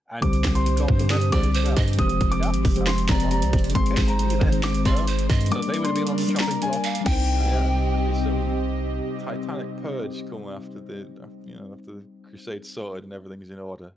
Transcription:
0.21 C2 C3 D3 G3 C4 D4 G4 C5 D6, kick, closed hi-hat
0.33 closed hi-hat
0.44 C2 C5, kick, snare, clap, closed hi-hat
0.54 D3 G3 C4 G4 C5 C6, closed hi-hat
0.66 closed hi-hat
0.77 closed hi-hat
0.88 G2, kick
0.98 D3 G3 C4 G4 C5, closed hi-hat
1.10 D#6, snare, clap, closed hi-hat
1.21 closed hi-hat
1.31 C2 D3 G3 C4 G4 C5 D5 D6, kick, closed hi-hat
1.43 closed hi-hat
1.54 C5, closed hi-hat
1.66 closed hi-hat
1.77 G2 D#5, kick, closed hi-hat
1.82 closed hi-hat
1.88 closed hi-hat
1.93 closed hi-hat
1.97 F1 F3 G#3 C4 G4 C5 D#6, kick, closed hi-hat
2.09 closed hi-hat
2.21 F1, kick, closed hi-hat
2.30 F3 G#3 C4 G4 C5 D6, closed hi-hat
2.43 closed hi-hat
2.54 G#1, closed hi-hat
2.65 F1, kick, open hi-hat
2.75 F3 G#3 C4 G4 C5, closed hi-hat
2.87 C6, snare, clap, closed hi-hat
2.98 closed hi-hat
3.08 F1 F3 G#3 C4 G4 C5 D5 A#5, kick, snare, clap, closed hi-hat
3.20 closed hi-hat
3.31 A#5, closed hi-hat
3.42 C2, closed hi-hat
3.52 F1 F3 G#3 C4 G4 C5, kick, closed hi-hat
3.59 closed hi-hat
3.64 closed hi-hat
3.70 closed hi-hat
3.74 G#1 D#3 G#3 C4 D#4 G#4 C5 C6, kick, closed hi-hat
3.86 closed hi-hat
3.97 G#1 C5, kick, snare, clap, closed hi-hat
4.07 D#3 G#3 C4 G#4 C5 A#5, closed hi-hat
4.19 closed hi-hat
4.30 closed hi-hat
4.41 G#1, kick
4.51 D#3 G#3 C4 G#4 C5, closed hi-hat
4.63 D6, snare, clap, closed hi-hat
4.74 closed hi-hat
4.84 G#1 D#3 G#3 C4 G#4 C5 D5 C6, kick, closed hi-hat
4.97 closed hi-hat
5.07 C5, closed hi-hat
5.19 closed hi-hat
5.30 G2 D#5, kick, closed hi-hat
5.35 closed hi-hat
5.41 closed hi-hat
5.46 closed hi-hat
5.50 G3 A#3 D4 A#4 D5 D6, closed hi-hat
5.62 closed hi-hat
5.74 closed hi-hat
5.83 G3 A#3 D4 A#4 D5 C6, closed hi-hat
5.96 closed hi-hat
6.07 closed hi-hat
6.18 open hi-hat
6.27 G3 A#3 D4 A#4 D5, closed hi-hat
6.36 A#5, snare, closed hi-hat
6.41 clap, closed hi-hat
6.51 closed hi-hat
6.60 G3 A#3 D4 A#4 D5 G#5, closed hi-hat
6.73 closed hi-hat
6.84 F5, closed hi-hat
6.95 closed hi-hat
7.00 G3 C4
7.06 C2 C3 C4 D#4 G4 D#5 G5, kick, crash
7.11 C5

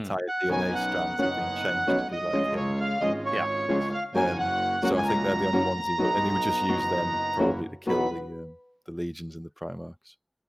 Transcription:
0.28 F#5
0.49 B1 B2 D#3 B3 C#4 D#4 F#4 G#5
0.73 F#5
1.18 F#1 B2 D#3 B3 C#4 D#4 F#4 F#5
1.87 B1 B2 D#3 B3 C#4 D#4 F#4
2.10 B1 D#5
2.33 C#2 C#3 F3 G#3 C#4 F4
2.56 C#5
2.79 F5
3.01 G#1 C#3 F3 G#3 C#4 F4 D#5
3.24 C#5
3.68 C#2 C#3 F3 G#3 C#4 F4
3.91 F5
4.14 F#1 C#3 F#3 A#3 C#4 F#4 G#5
4.37 F#5
4.82 C#2 C#3 F#3 A#3 C#4 F#4 F#5
4.95 G#5
5.08 A#5
5.52 F#1 C#3 F#3 A#3 C#4 F#4
5.76 A1
5.98 B1 B2 F#3 B3 D#4 F#4
6.69 F#1 B2 F#3 B3 D#4 F#4
7.39 F#1 C#3 E3 A#3 C#4 E4 F#4
7.86 B1 B2 F#3 B3 D#4 F#4 B4 B5

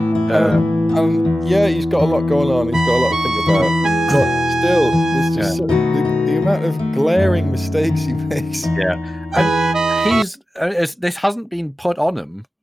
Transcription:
Already playing: A2 E3 B3 E4
0.15 E4
0.51 E3
0.89 B3
1.25 E2
1.99 E3
2.72 E2 B5
3.10 D#4 C#6
3.46 E3 B5
3.54 C#6
3.62 B5
3.84 G#3 G#5
4.20 B2
4.92 E3
5.69 B2 D#3 A3 D#4 F#4
6.05 D#4
6.42 D#3
6.79 A3
7.15 F#2
7.89 D#3
8.62 E2 D#4
9.33 G5
9.37 E3 G#4 B4 G#5
9.74 D#5 B5
10.10 B2 E5 C#6

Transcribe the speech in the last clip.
Uh, Um, and yeah, he's got a lot going on. He's got a lot to think about. But still, there's just so, the, the amount of glaring mistakes he makes. Yeah. And he's uh, this hasn't been put on him.